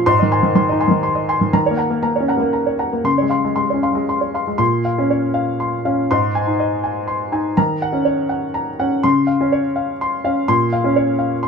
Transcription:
0.06 G#2 C6
0.19 D#3 D#5
0.32 G#5 C6
0.43 D#3
0.55 D#3 C6
0.69 D#4 D#5
0.80 G#5 C6
0.88 D#3
1.03 C6
1.15 D#5
1.29 G#5 C6
1.41 D#3
1.53 D#3 A#5
1.66 C#5
1.71 A#3
1.77 F#5 A#5
1.90 A#3
2.02 A#3 A#5
2.16 C#5
2.20 C#4
2.28 F#5 A#5
2.37 A#3
2.53 A#5
2.66 C#5
2.79 F#5 A#5
2.93 A#3
3.04 C#3 C6
3.18 G#3 C#5
3.29 F5 C6
3.44 G#3
3.55 G#3 C6
3.70 C#4 C#5
3.83 F5 C6
3.92 G#3
4.09 C6
4.21 C#5
4.34 F5 C6
4.47 G#3
4.58 A#2 C6
4.85 F5
4.98 C#4
5.10 C#5
5.34 F5
5.60 C6
5.85 C#4 F5
6.11 G#2 C6
6.35 G#5
6.47 D#4
6.60 D#5
6.84 G#5
7.08 C6
7.32 D#4 G#5
7.57 D#3 A#5
7.82 F#5
7.93 C#4
8.05 C#5
8.29 F#5
8.54 A#5
8.79 C#4 F#5
9.03 C#3 C6
9.27 F5
9.41 C#4
9.52 C#5
9.76 F5
10.01 C6
10.24 C#4 F5
10.48 A#2 C6
10.73 F5
10.84 C#4
10.96 C#5
11.19 F5
11.43 C6

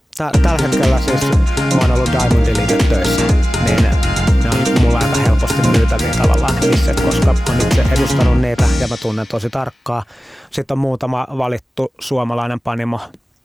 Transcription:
0.33 C2 D#3 G3 A#3 C4 D#4 G4 A#4 F5, kick, closed hi-hat, ride, shaker
0.47 A#3 C4 G4, shaker
0.59 C3, cross-stick, open hi-hat, ride
0.72 G3 A#3 C4 D#4 G4 A#4, muted fingered electric bass stroke, closed hi-hat, shaker
0.83 C2 D#3 A#3 C4, kick, snare, closed hi-hat, ride, shaker
0.97 shaker
1.07 C#3 D#3 G#3 C4 F4, cross-stick, open hi-hat, ride
1.21 C#3 G#3 C4 F4, closed hi-hat, shaker
1.32 C#2 F3 C#4 D#4 C5, kick, closed hi-hat, ride, shaker
1.46 G#3 C4 F4, shaker
1.57 C#3 D#3 G#3 C4 F4, cross-stick, open hi-hat, ride
1.70 F3 G#3 C4 C#4 D#4 F4 C5, closed hi-hat, shaker
1.81 C#2 D#3 G#3 C4 F4, kick, snare, closed hi-hat, ride, shaker
1.95 shaker
2.05 D#2 D#3 A#3 C#4 G4, open hi-hat, ride
2.20 A#1, closed hi-hat, shaker
2.30 D#3 G3 A#3 C#4 D#4 G4 A#4, kick, closed hi-hat, ride, shaker
2.44 A#3 C#4 G4, shaker
2.55 A#1, cross-stick, open hi-hat, ride
2.68 G3 A#3 C#4 D#4 G4 A#4, snare, closed hi-hat, shaker
2.79 D#2 D#3 A#3, kick, snare, closed hi-hat, ride, shaker
2.94 shaker
3.04 A#1 D#3 A#3 C#4 G4, cross-stick, open hi-hat, ride
3.17 A#1 A#3 C#4 G4, closed hi-hat, shaker
3.28 D#3 F3 G#3 C4 D#4 G#4, kick, closed hi-hat, ride, shaker
3.42 G#3 C4 G#4, shaker
3.53 F1 D#3 G#3 C4 G#4, cross-stick, open hi-hat, ride
3.66 F3 G#3 C4 D#4 G#4, closed hi-hat, shaker
3.77 F2 D#3 G#3 C4, kick, snare, closed hi-hat, ride, shaker
3.92 kick, shaker
4.02 F1 D#3 G#3 C4 G#4, open hi-hat, ride
4.16 F1, closed hi-hat, shaker
4.27 C2 D#3 G3 A#3 C4 D#4 G4 A#4, kick, closed hi-hat, ride, tambourine, shaker
4.40 A#3 C4 G4, shaker
4.52 C3, cross-stick, open hi-hat, ride, tambourine, low conga
4.65 G3 A#3 C4 D#4 G4 A#4, muted fingered electric bass stroke, closed hi-hat, tambourine, shaker
4.76 C2 D#3 A#3 C4 G4, kick, snare, closed hi-hat, ride, tambourine, shaker
4.90 shaker
5.00 C#3 D#3 G#3 C4 F4, cross-stick, open hi-hat, ride, tambourine, low conga
5.14 C#3 G#3 C4 F4, closed hi-hat, tambourine, shaker
5.25 C#2 F3 C#4 D#4 C5, kick, closed hi-hat, ride, tambourine, shaker
5.39 G#3 C4 F4, shaker
5.50 C#3 D#3 G#3 C4 F4, cross-stick, open hi-hat, ride, tambourine, high conga
5.63 F3 G#3 C4 C#4 D#4 F4 C5, closed hi-hat, tambourine, low conga, shaker
5.74 C#2 D#3 G#3 C4 F4, kick, snare, closed hi-hat, ride, shaker
5.88 shaker
5.98 D#2 D#3 A#3 C#4 G4, open hi-hat, ride, tambourine
6.12 A#1 A#3 C#4 G4, closed hi-hat, tambourine, shaker
6.23 D#2 D#3 G3 A#3 C#4 D#4 G4 A#4, kick, closed hi-hat, ride, tambourine, shaker
6.37 A#3 C#4 G4, shaker
6.48 A#1, cross-stick, open hi-hat, ride, tambourine, low conga
6.61 G3 A#3 C#4 D#4 G4 A#4, muted fingered electric bass stroke, snare, closed hi-hat, tambourine, shaker
6.72 D#2 D#3 A#3 C#4 G4, kick, snare, closed hi-hat, ride, shaker
6.87 shaker
6.97 A#1 D#3 A#3 C#4 G4, cross-stick, open hi-hat, ride, tambourine, low conga
7.11 A#1 A#3 C#4 G4, closed hi-hat, tambourine, shaker
7.22 F2 D#3 F3 G#3 C4 D#4 G#4, kick, closed hi-hat, ride, shaker
7.35 G#3 C4 G#4, shaker
7.46 F1 D#3 G#3 C4 G#4, cross-stick, open hi-hat, ride, tambourine, high conga
7.60 F3 G#3 C4 D#4 G#4, closed hi-hat, tambourine, low conga, shaker
7.71 C#2 F3 A#3 C#4 G#4, kick, snare, closed hi-hat, ride, shaker
7.85 kick, shaker
7.96 C#3 F3 A#3 C#4 G#4, open hi-hat, ride, tambourine
8.10 C#3, closed hi-hat, tambourine, high conga, shaker
8.20 D#2 G3 A#3 C#4 D#4 G4 A#4, kick, snare
8.58 D#2 G3 A#3 C#4 D#4 G4 A#4, kick, crash

